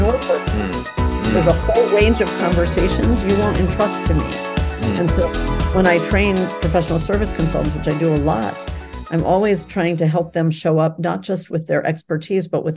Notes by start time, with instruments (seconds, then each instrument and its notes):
Already playing: electric grand piano F#3 C#4 E4 A4, string section A4 F#5 E6
0.09 clean electric guitar C#5, closed hi-hat
0.21 clean electric guitar C#4, open hi-hat, shaker
0.35 clean electric guitar C#5, closed hi-hat, shaker
0.47 clean electric guitar F#4, kick, snare, closed hi-hat, shaker
0.60 clean electric guitar F#4, closed hi-hat
0.72 analog synth bass B1, clean electric guitar B4, string section B4 A5 D#6, open hi-hat, shaker
0.85 clean electric guitar D#5, closed hi-hat, shaker
0.97 analog synth bass B1, electric grand piano F#3 B3 D#4 A4, clean electric guitar B4, kick, closed hi-hat, shaker
1.12 clean electric guitar B4, closed hi-hat
1.24 analog synth bass B1, clean electric guitar F#4, open hi-hat, shaker
1.37 clean electric guitar F#5, closed hi-hat, shaker
1.50 clean electric guitar B4, kick, snare, closed hi-hat, shaker
1.63 analog synth bass A1, clean electric guitar B4
1.74 electric grand piano F#3 B3 D#4 A4, clean electric guitar F#5, open hi-hat, shaker
1.88 clean electric guitar D#5, closed hi-hat, shaker
2.01 clean electric guitar B4, kick, closed hi-hat, shaker
2.14 clean electric guitar F#5, closed hi-hat
2.26 electric grand piano F#3 B3 D#4 A4, clean electric guitar F#4, open hi-hat, shaker
2.39 electric grand piano F#3 B3 D#4 C#5, clean electric guitar F#5, closed hi-hat, shaker
2.52 clean electric guitar B4, kick, snare, closed hi-hat, shaker
2.65 analog synth bass D#2, clean electric guitar B4, closed hi-hat
2.77 analog synth bass F#1, electric grand piano F#3 B3 D#4 A4, clean electric guitar B4, open hi-hat, shaker
2.91 analog synth bass B1, clean electric guitar D#5, closed hi-hat, shaker
3.02 analog synth bass F#1, electric grand piano F#3 C#4 E4 A4, clean electric guitar F#4, string section A4 F#5 E6, kick, closed hi-hat, cabasa, shaker
3.16 clean electric guitar F#4, closed hi-hat
3.29 analog synth bass F#1, clean electric guitar C#4, open hi-hat, high conga, cabasa, shaker
3.42 clean electric guitar C#5, closed hi-hat, low conga, cabasa, shaker
3.54 clean electric guitar F#4, kick, snare, closed hi-hat, cabasa, shaker
3.68 analog synth bass E1, clean electric guitar F#4, high conga, low conga, cabasa
3.79 electric grand piano F#3 C#4 E4 A4, clean electric guitar C#5, open hi-hat, cabasa, shaker
3.93 clean electric guitar A4, closed hi-hat, cabasa, shaker
4.06 clean electric guitar F#4, kick, closed hi-hat, cabasa, shaker
4.19 clean electric guitar C#5, closed hi-hat, low conga
4.31 clean electric guitar C#4, open hi-hat, cabasa, shaker
4.45 clean electric guitar C#5, closed hi-hat, cabasa, shaker
4.57 clean electric guitar F#4, kick, snare, closed hi-hat, cabasa, shaker
4.70 clean electric guitar F#4, closed hi-hat, cabasa
4.82 analog synth bass F#2, clean electric guitar F#4, open hi-hat, cabasa, shaker
4.96 clean electric guitar A4, closed hi-hat, cabasa, shaker
5.07 analog synth bass E1, electric grand piano G#3 D4 E4 B4, clean electric guitar E4, string section G#4 E5 D6, kick, closed hi-hat, cabasa, shaker
5.22 clean electric guitar E4, closed hi-hat
5.34 analog synth bass E1, clean electric guitar B3, open hi-hat, cabasa, shaker
5.47 clean electric guitar B4, closed hi-hat, low conga, cabasa, shaker
5.60 clean electric guitar E4, kick, snare, closed hi-hat, cabasa, shaker
5.73 analog synth bass D1, clean electric guitar E4, low conga, cabasa
5.84 electric grand piano G#3 D4 E4 B4, clean electric guitar B4, open hi-hat, cabasa, shaker
5.99 clean electric guitar G#4, closed hi-hat, cabasa, shaker
6.11 clean electric guitar E4, kick, closed hi-hat, cabasa, shaker
6.24 clean electric guitar B4, closed hi-hat, low conga
6.36 clean electric guitar B3, open hi-hat, cabasa, shaker
6.50 clean electric guitar B4, closed hi-hat, cabasa, shaker
6.62 clean electric guitar E4, kick, snare, closed hi-hat, cabasa, shaker
6.75 clean electric guitar E4, closed hi-hat, cabasa
6.88 analog synth bass F#1, clean electric guitar F#4, string section A4 F#5 E6, open hi-hat, cabasa, shaker
7.01 clean electric guitar A4, closed hi-hat, cabasa, shaker
7.12 analog synth bass F#1, electric grand piano F#3 C#4 E4 A4, clean electric guitar F#4, kick, closed hi-hat, cabasa, shaker
7.27 clean electric guitar F#4, closed hi-hat
7.39 analog synth bass F#1, clean electric guitar C#4, open hi-hat, high conga, cabasa, shaker
7.52 clean electric guitar C#5, closed hi-hat, low conga, cabasa, shaker
7.65 clean electric guitar F#4, kick, snare, closed hi-hat, cabasa, shaker
7.78 analog synth bass E1, clean electric guitar F#4, high conga, low conga, cabasa
7.90 electric grand piano F#3 C#4 E4 A4, clean electric guitar C#5, open hi-hat, cabasa, shaker
8.03 clean electric guitar A4, closed hi-hat, cabasa, shaker
8.16 clean electric guitar F#4, kick, closed hi-hat, cabasa, shaker
8.30 clean electric guitar C#5, closed hi-hat, low conga
8.42 clean electric guitar C#4, open hi-hat, cabasa, shaker
8.55 clean electric guitar C#5, closed hi-hat, cabasa, shaker
8.67 clean electric guitar F#4, kick, snare, closed hi-hat, cabasa, shaker
8.81 clean electric guitar F#4, closed hi-hat, cabasa
8.93 analog synth bass B1, string section B4 A5 D#6, clean electric guitar B4, open hi-hat, cabasa, shaker
9.06 clean electric guitar D#5, closed hi-hat, cabasa, shaker
9.18 analog synth bass B1, electric grand piano F#3 B3 D#4 A4, clean electric guitar B4, kick, closed hi-hat, cabasa, shaker
9.32 clean electric guitar B4, closed hi-hat, cabasa
9.44 analog synth bass B1, clean electric guitar F#4, open hi-hat, cabasa, shaker
9.57 clean electric guitar F#5, closed hi-hat, low conga, cabasa, shaker
9.70 clean electric guitar B4, kick, snare, closed hi-hat, cabasa, shaker
9.83 analog synth bass A1, clean electric guitar B4, closed hi-hat, high conga, low conga, cabasa
9.95 electric grand piano F#3 B3 D#4 A4, clean electric guitar F#5, open hi-hat, cabasa, shaker
10.09 clean electric guitar D#5, closed hi-hat, cabasa, shaker
10.21 clean electric guitar B4, kick, closed hi-hat, cabasa, shaker
10.34 clean electric guitar F#5, closed hi-hat, low conga, cabasa
10.47 clean electric guitar F#4, open hi-hat, cabasa, shaker
10.60 clean electric guitar F#5, closed hi-hat, cabasa, shaker
10.72 clean electric guitar B4, kick, snare, closed hi-hat, cabasa, shaker
10.85 clean electric guitar B4, closed hi-hat, cabasa
10.97 analog synth bass D#2, clean electric guitar B4, open hi-hat, cabasa, shaker
11.11 clean electric guitar D#5, closed hi-hat, shaker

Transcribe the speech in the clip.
nor personally. Mm-hmm. There's a whole range of conversations you won't entrust to me. Mm-hmm. And so when I train professional service consultants, which I do a lot, I'm always trying to help them show up not just with their expertise, but with